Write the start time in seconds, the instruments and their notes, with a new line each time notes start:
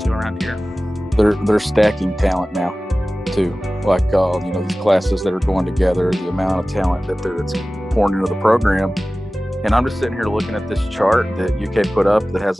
Already playing: clean electric guitar F3 C4 E4 A4, synth keys E5
0.05 fingered electric bass F2, kick, closed hi-hat
0.22 closed hi-hat
0.40 fingered electric bass F1, clean electric guitar F3 C4 E4 A4, snare, closed hi-hat
0.58 closed hi-hat
0.76 fingered electric bass F1, closed hi-hat
0.96 closed hi-hat
1.12 fingered electric bass G1, clean electric guitar G3 B3 D4 F#4, kick, closed hi-hat
1.31 snare
1.46 clean electric guitar B3 D4 F#4, closed hi-hat
1.65 fingered electric bass D2, closed hi-hat
1.83 synth keys D5, snare, closed hi-hat
2.02 closed hi-hat
2.19 synth keys E5, kick, closed hi-hat
2.36 closed hi-hat
2.55 fingered electric bass G2, clean electric guitar G3 D4 F#4, synth keys D5, closed hi-hat
2.89 fingered electric bass G1, synth keys C5, kick, closed hi-hat
3.08 closed hi-hat
3.26 fingered electric bass G1, clean electric guitar G3 B3 D4 F#4, synth keys B4, snare, closed hi-hat
3.44 closed hi-hat
3.61 fingered electric bass G1, clean electric guitar G3 B3 D4 F#4, synth keys D5, closed hi-hat
3.82 closed hi-hat
3.99 fingered electric bass G1, kick, closed hi-hat
4.33 clean electric guitar D4 F#4, closed hi-hat
4.51 fingered electric bass G2, synth keys C5, closed hi-hat
4.70 snare, closed hi-hat
4.89 closed hi-hat
5.03 synth keys B4, kick, closed hi-hat
5.20 synth keys G4, closed hi-hat
5.41 fingered electric bass D2, clean electric guitar G3 B3 D4, kick, closed hi-hat
5.59 fingered electric bass B1, closed hi-hat
5.77 kick, closed hi-hat
5.95 fingered electric bass A1, closed hi-hat
6.13 clean electric guitar G3 B3 D4, snare, closed hi-hat
6.30 fingered electric bass G1
6.48 fingered electric bass E1, synth keys A4, closed hi-hat
6.66 fingered electric bass F#1, closed hi-hat
6.84 fingered electric bass G1, clean electric guitar G3 B3 D4 F#4, kick, closed hi-hat
7.03 snare
7.18 synth keys B4, closed hi-hat
7.38 fingered electric bass D2, closed hi-hat
7.54 clean electric guitar G3 B3 D4, synth keys B4, snare, closed hi-hat
7.58 clean electric guitar F#4
7.74 closed hi-hat
7.91 kick, closed hi-hat
8.08 closed hi-hat
8.25 fingered electric bass G2, clean electric guitar G3, synth keys D5, closed hi-hat
8.30 clean electric guitar D4 F#4
8.60 fingered electric bass G1, synth keys D5, kick, closed hi-hat
8.79 closed hi-hat
8.97 fingered electric bass G1, synth keys B4, snare, closed hi-hat
9.14 closed hi-hat
9.33 fingered electric bass F#1, synth keys C5, closed hi-hat
9.53 closed hi-hat
9.68 fingered electric bass F1, clean electric guitar F3 A3 C4 E4, kick, closed hi-hat
9.88 snare
10.03 closed hi-hat
10.23 fingered electric bass F1, closed hi-hat
10.40 clean electric guitar F3 A3 C4 E4, synth keys D5, snare, closed hi-hat
10.59 closed hi-hat
10.76 synth keys E5, kick, closed hi-hat
10.93 closed hi-hat
11.10 fingered electric bass F2, clean electric guitar F3 A3, synth keys C5, closed hi-hat
11.15 clean electric guitar C4 E4
11.48 fingered electric bass C2, kick, closed hi-hat
11.65 synth keys A4, closed hi-hat
11.82 fingered electric bass B1, synth keys A4, snare, closed hi-hat
12.02 closed hi-hat
12.19 fingered electric bass F1, synth keys B4, closed hi-hat
12.39 closed hi-hat